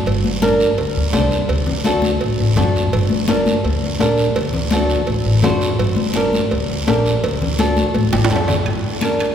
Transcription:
0.06 0.63 G1 medium
0.06 cowbell medium
0.06 high conga soft
0.06 long guiro medium
0.24 high conga medium
0.42 0.67 D4 medium
0.42 0.67 G4 medium
0.42 0.67 A#4 loud
0.42 cowbell medium
0.42 high conga medium
0.42 short guiro medium
0.60 short guiro medium
0.78 0.92 D2 medium
0.78 cowbell medium
0.78 high conga soft
0.78 long guiro medium
0.97 1.11 D2 medium
1.13 1.42 C2 medium
1.13 1.38 D4 medium
1.13 1.39 G4 medium
1.13 1.39 C5 medium
1.13 cowbell medium
1.13 high conga medium
1.13 low timbale medium
1.13 short guiro medium
1.31 short guiro medium
1.49 2.07 D2 medium
1.49 cowbell loud
1.49 high conga soft
1.49 long guiro medium
1.66 low conga medium
1.84 2.11 D4 medium
1.84 2.11 F#4 medium
1.84 2.11 A4 loud
1.84 cowbell medium
1.84 high conga medium
1.84 short guiro medium
2.02 high conga medium
2.02 short guiro medium
2.20 2.36 A1 medium
2.20 cowbell medium
2.20 high conga soft
2.20 long guiro medium
2.40 2.54 A1 medium
2.56 2.87 F#2 medium
2.56 2.82 D4 medium
2.56 2.83 F#4 medium
2.56 2.82 A4 medium
2.56 cowbell medium
2.56 high conga medium
2.56 low conga medium
2.56 low timbale medium
2.56 short guiro medium
2.76 short guiro medium
2.92 3.51 G1 loud
2.92 cowbell loud
2.92 high conga soft
2.92 long guiro medium
3.10 high conga medium
3.28 3.54 D4 medium
3.28 3.54 G4 medium
3.28 3.54 A#4 loud
3.28 cowbell medium
3.28 high conga loud
3.28 short guiro medium
3.46 high conga medium
3.46 short guiro medium
3.64 3.79 D2 medium
3.64 cowbell medium
3.64 high conga soft
3.64 long guiro medium
3.83 3.97 D2 medium
3.99 4.29 A#1 medium
3.99 4.25 D4 medium
3.99 4.25 G4 medium
3.99 4.26 A#4 medium
3.99 cowbell medium
3.99 high conga medium
3.99 low timbale medium
3.99 short guiro medium
4.18 short guiro medium
4.36 4.94 D2 loud
4.36 cowbell loud
4.36 high conga soft
4.36 long guiro medium
4.54 low conga medium
4.71 4.97 D4 medium
4.71 4.97 F#4 medium
4.71 4.98 A4 medium
4.71 cowbell medium
4.71 high conga loud
4.71 short guiro medium
4.90 short guiro medium
5.07 5.22 A1 medium
5.07 cowbell medium
5.07 high conga soft
5.07 long guiro medium
5.26 5.40 A1 medium
5.43 5.73 F#2 medium
5.43 5.69 D4 medium
5.43 5.69 F#4 medium
5.43 5.69 C5 medium
5.43 cowbell medium
5.43 high conga medium
5.43 low conga medium
5.43 low timbale medium
5.43 short guiro medium
5.61 short guiro medium
5.79 6.37 G1 medium
5.79 cowbell loud
5.79 high conga soft
5.79 long guiro medium
5.96 high conga medium
6.14 6.41 D4 medium
6.14 6.41 G4 medium
6.14 6.41 A#4 loud
6.14 cowbell medium
6.14 high conga medium
6.14 short guiro medium
6.33 high conga medium
6.33 short guiro medium
6.51 6.66 D2 medium
6.51 cowbell medium
6.51 high conga soft
6.51 long guiro medium
6.69 6.84 D2 medium
6.87 7.16 A#1 medium
6.87 7.12 D4 medium
6.87 7.13 G4 medium
6.87 7.13 A#4 medium
6.87 cowbell medium
6.87 high conga medium
6.87 low timbale medium
6.87 short guiro medium
7.06 short guiro medium
7.24 7.81 D2 medium
7.24 cowbell loud
7.24 high conga soft
7.24 long guiro medium
7.42 low conga medium
7.59 7.84 D4 medium
7.59 7.84 F#4 medium
7.59 7.84 A4 loud
7.59 cowbell medium
7.59 high conga loud
7.59 short guiro medium
7.77 high conga medium
7.77 short guiro medium
7.94 8.09 A1 medium
7.94 cowbell medium
7.94 high conga medium
7.94 long guiro medium
8.13 8.27 A1 medium
8.13 high conga medium
8.13 high timbale medium
8.25 high timbale medium
8.30 8.60 F#2 medium
8.30 8.56 D4 medium
8.30 8.56 F#4 medium
8.30 8.56 A4 medium
8.30 cowbell medium
8.30 short guiro medium
8.36 low timbale medium
8.48 low conga medium
8.48 low timbale medium
8.48 short guiro medium
8.66 8.81 G2 medium
8.66 high conga soft
8.66 high timbale medium
8.66 long guiro medium
9.01 9.28 D4 medium
9.01 9.28 G4 medium
9.01 9.28 A#4 medium
9.01 high conga medium
9.01 high timbale medium
9.01 short guiro medium
9.20 high timbale medium
9.20 short guiro medium

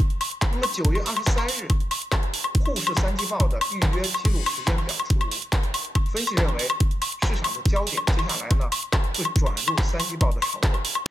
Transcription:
0.10 closed hi-hat soft
0.21 open hi-hat loud
0.21 high woodblock soft
0.31 closed hi-hat soft
0.42 kick loud
0.42 clap loud
0.42 closed hi-hat medium
0.42 high woodblock soft
0.53 closed hi-hat soft
0.63 open hi-hat loud
0.63 high woodblock medium
0.74 closed hi-hat soft
0.85 kick loud
0.85 closed hi-hat loud
0.95 closed hi-hat soft
0.95 high woodblock soft
1.06 open hi-hat loud
1.17 closed hi-hat soft
1.17 high woodblock soft
1.27 kick loud
1.27 clap loud
1.27 closed hi-hat loud
1.38 closed hi-hat soft
1.38 high woodblock medium
1.48 open hi-hat loud
1.59 closed hi-hat soft
1.70 kick loud
1.70 closed hi-hat loud
1.70 high woodblock soft
1.80 closed hi-hat soft
1.91 open hi-hat loud
1.91 high woodblock soft
2.02 closed hi-hat soft
2.12 kick loud
2.12 clap loud
2.12 closed hi-hat medium
2.12 high woodblock medium
2.23 closed hi-hat soft
2.34 open hi-hat loud
2.44 closed hi-hat soft
2.44 high woodblock soft
2.55 kick loud
2.55 closed hi-hat loud
2.66 closed hi-hat soft
2.66 high woodblock soft
2.76 open hi-hat loud
2.87 closed hi-hat soft
2.87 high woodblock medium
2.97 kick loud
2.97 clap loud
2.97 closed hi-hat loud
3.08 closed hi-hat soft
3.19 open hi-hat loud
3.19 high woodblock soft
3.29 closed hi-hat soft
3.40 kick loud
3.40 closed hi-hat loud
3.40 high woodblock soft
3.51 closed hi-hat soft
3.61 open hi-hat loud
3.61 high woodblock medium
3.72 closed hi-hat soft
3.82 kick loud
3.82 clap loud
3.82 closed hi-hat loud
3.93 closed hi-hat soft
3.93 high woodblock soft
4.04 open hi-hat loud
4.14 closed hi-hat soft
4.14 high woodblock soft
4.25 kick loud
4.25 closed hi-hat loud
4.25 crash medium
4.25 high woodblock soft
4.36 closed hi-hat soft
4.46 open hi-hat loud
4.46 high woodblock medium
4.57 closed hi-hat soft
4.68 kick loud
4.68 clap loud
4.68 closed hi-hat medium
4.78 closed hi-hat soft
4.78 high woodblock soft
4.89 open hi-hat loud
5.00 high woodblock soft
5.10 kick loud
5.10 closed hi-hat loud
5.21 closed hi-hat soft
5.21 high woodblock medium
5.31 open hi-hat loud
5.42 closed hi-hat soft
5.53 kick loud
5.53 clap loud
5.53 closed hi-hat loud
5.53 high woodblock soft
5.63 closed hi-hat soft
5.74 open hi-hat loud
5.74 high woodblock soft
5.85 closed hi-hat soft
5.95 kick loud
5.95 closed hi-hat medium
5.95 high woodblock medium
6.06 closed hi-hat soft
6.17 open hi-hat loud
6.27 closed hi-hat soft
6.27 high woodblock soft
6.38 kick loud
6.38 clap loud
6.38 closed hi-hat medium
6.48 closed hi-hat soft
6.48 high woodblock soft
6.59 open hi-hat loud
6.70 high woodblock medium
6.80 kick loud
6.80 closed hi-hat medium
6.91 closed hi-hat soft
7.02 open hi-hat loud
7.02 high woodblock soft
7.12 closed hi-hat soft
7.23 kick loud
7.23 clap loud
7.23 closed hi-hat loud
7.23 high woodblock soft
7.34 closed hi-hat soft
7.44 open hi-hat loud
7.44 high woodblock medium
7.55 closed hi-hat soft
7.66 kick loud
7.66 closed hi-hat medium
7.76 closed hi-hat soft
7.76 high woodblock soft
7.87 open hi-hat loud
7.97 closed hi-hat soft
7.97 high woodblock soft
8.08 kick loud
8.08 clap loud
8.08 closed hi-hat medium
8.19 closed hi-hat soft
8.19 high woodblock medium
8.29 open hi-hat loud
8.40 closed hi-hat soft
8.51 kick loud
8.51 closed hi-hat medium
8.51 high woodblock soft
8.61 closed hi-hat soft
8.72 open hi-hat loud
8.72 high woodblock soft
8.83 closed hi-hat soft
8.93 kick loud
8.93 clap loud
8.93 closed hi-hat medium
8.93 high woodblock medium
9.04 closed hi-hat soft
9.14 open hi-hat loud
9.25 closed hi-hat soft
9.25 high woodblock soft
9.36 kick loud
9.36 closed hi-hat medium
9.46 closed hi-hat soft
9.46 high woodblock soft
9.57 open hi-hat loud
9.68 closed hi-hat soft
9.68 high woodblock medium
9.78 kick loud
9.78 clap loud
9.78 closed hi-hat medium
9.89 closed hi-hat soft
10.00 open hi-hat loud
10.00 high woodblock soft
10.10 closed hi-hat soft
10.21 kick loud
10.21 closed hi-hat medium
10.21 high woodblock soft
10.32 closed hi-hat soft
10.42 open hi-hat loud
10.42 high woodblock medium
10.53 closed hi-hat soft
10.63 kick loud
10.63 clap loud
10.63 closed hi-hat medium
10.74 closed hi-hat soft
10.74 high woodblock soft
10.85 open hi-hat loud
10.95 closed hi-hat soft
10.95 high woodblock soft

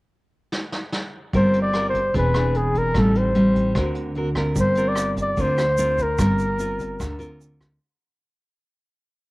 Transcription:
0.52 snare soft
0.72 snare medium
0.92 snare medium
1.33 2.10 G1 medium
1.33 2.12 G3 medium
1.33 1.71 C4 medium
1.33 1.71 F4 medium
1.33 1.71 A#4 medium
1.33 1.60 C5 medium
1.33 kick medium
1.33 closed hi-hat medium
1.53 closed hi-hat soft
1.62 1.86 D5 medium
1.73 2.00 C4 soft
1.73 2.00 F4 soft
1.73 2.00 A#4 medium
1.73 cross-stick medium
1.73 closed hi-hat soft
1.89 2.13 C5 medium
1.94 kick soft
1.94 closed hi-hat soft
2.14 2.91 E1 medium
2.14 2.93 E3 medium
2.14 2.31 C4 medium
2.14 2.31 D4 medium
2.14 2.32 G#4 medium
2.14 2.58 B4 medium
2.14 kick medium
2.14 closed hi-hat medium
2.34 2.92 C4 medium
2.34 2.92 D4 medium
2.34 2.92 G#4 medium
2.34 cross-stick medium
2.34 closed hi-hat soft
2.54 2.80 G#4 medium
2.54 closed hi-hat soft
2.75 3.01 A#4 medium
2.75 kick soft
2.75 closed hi-hat soft
2.94 3.72 A1 medium
2.94 3.74 A2 medium
2.94 3.33 G3 soft
2.94 3.33 C4 medium
2.94 3.33 D#4 medium
2.94 kick medium
2.94 cross-stick medium
2.94 closed hi-hat medium
2.99 3.19 A4 medium
3.15 3.97 C5 medium
3.15 closed hi-hat soft
3.35 3.72 G3 medium
3.35 3.73 C4 medium
3.35 3.73 D#4 medium
3.35 closed hi-hat soft
3.55 kick soft
3.55 closed hi-hat soft
3.75 4.52 D2 medium
3.75 4.55 D3 medium
3.75 4.13 C4 soft
3.75 4.13 F#4 medium
3.75 4.14 A#4 medium
3.75 kick medium
3.75 cross-stick medium
3.75 closed hi-hat medium
3.95 closed hi-hat soft
4.15 4.28 C4 soft
4.15 4.29 F#4 soft
4.15 4.29 A#4 medium
4.15 closed hi-hat soft
4.35 4.76 C4 soft
4.35 4.76 F4 medium
4.35 4.76 A#4 medium
4.35 kick soft
4.35 cross-stick medium
4.35 closed hi-hat soft
4.55 5.33 G1 medium
4.55 5.35 G3 medium
4.55 kick medium
4.55 closed hi-hat medium
4.55 shaker medium
4.60 4.90 C5 medium
4.75 5.34 C4 medium
4.75 5.35 F4 medium
4.75 5.35 A#4 medium
4.75 closed hi-hat soft
4.75 shaker soft
4.88 5.13 D5 medium
4.95 cross-stick medium
4.95 closed hi-hat soft
4.95 shaker medium
5.17 kick soft
5.17 closed hi-hat soft
5.17 shaker soft
5.21 5.42 D5 medium
5.37 6.15 D2 medium
5.37 6.17 D3 medium
5.37 5.64 C4 medium
5.37 5.64 F4 medium
5.37 5.64 A#4 medium
5.37 6.04 C5 medium
5.37 kick medium
5.37 closed hi-hat medium
5.37 shaker medium
5.58 cross-stick medium
5.58 closed hi-hat soft
5.58 shaker soft
5.78 6.04 C4 medium
5.78 6.04 F4 medium
5.78 6.04 A#4 medium
5.78 closed hi-hat soft
5.78 shaker medium
5.98 kick soft
5.98 closed hi-hat soft
5.98 shaker soft
6.02 7.42 A#4 medium
6.18 6.96 G1 medium
6.18 6.97 G3 medium
6.18 6.45 C4 medium
6.18 6.45 F4 soft
6.18 6.45 A#4 medium
6.18 kick medium
6.18 cross-stick medium
6.18 closed hi-hat medium
6.18 shaker medium
6.39 closed hi-hat soft
6.39 shaker soft
6.59 6.99 C4 medium
6.59 7.00 F4 medium
6.59 7.00 A#4 medium
6.59 closed hi-hat soft
6.59 shaker medium
6.80 kick soft
6.80 closed hi-hat soft
6.80 shaker soft
7.00 7.77 D2 medium
7.00 7.79 D3 medium
7.00 kick medium
7.00 cross-stick medium
7.00 closed hi-hat soft
7.00 shaker medium
7.19 7.78 C4 medium
7.19 7.78 F4 medium
7.19 7.79 A#4 medium
7.19 closed hi-hat soft
7.19 shaker soft
7.40 closed hi-hat soft
7.40 shaker medium
7.61 kick soft
7.61 cross-stick medium
7.61 closed hi-hat soft
7.61 shaker soft

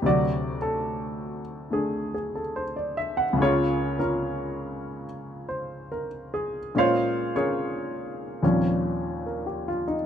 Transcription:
0.00 3.39 D2 medium
0.00 3.39 C3 medium
0.00 0.20 G4 medium
0.06 3.40 F#3 medium
0.06 3.41 F#4 medium
0.06 0.57 D5 medium
0.62 1.41 A4 medium
1.70 3.39 D3 soft
1.70 3.39 A3 soft
1.70 2.13 G#4 medium
2.14 2.40 G#4 soft
2.35 2.64 A4 soft
2.56 2.96 C5 medium
2.76 3.13 D5 soft
2.97 3.23 E5 medium
3.17 3.47 F#5 medium
3.33 6.72 C#2 medium
3.33 6.73 C#3 medium
3.41 3.99 A#3 medium
3.41 3.97 C#4 medium
3.41 3.98 F4 medium
3.41 3.97 G#4 medium
3.41 3.97 A#4 medium
3.41 3.97 C#5 medium
3.99 5.05 A#3 soft
3.99 5.04 C#4 soft
3.99 5.05 F4 soft
3.99 5.04 A#4 medium
5.49 6.08 C5 soft
5.92 6.58 A#4 medium
6.34 6.92 G#4 medium
6.75 8.41 A#2 medium
6.75 8.43 G#3 soft
6.75 8.43 A#3 soft
6.75 7.35 C#4 medium
6.75 7.33 F4 medium
6.75 7.33 C#5 medium
6.75 7.33 F5 medium
6.79 7.33 C5 medium
7.36 8.40 C#4 medium
7.36 8.41 G#4 medium
7.36 8.40 A#4 medium
7.36 8.40 C#5 medium
8.43 10.05 D#2 medium
8.43 10.05 A#2 soft
8.43 10.05 F3 soft
8.43 10.05 G3 soft
8.43 10.05 C4 soft
8.43 10.05 C#4 medium
9.26 9.67 A#4 soft
9.46 9.83 G4 soft
9.68 9.94 F4 medium
9.88 10.05 D#4 medium

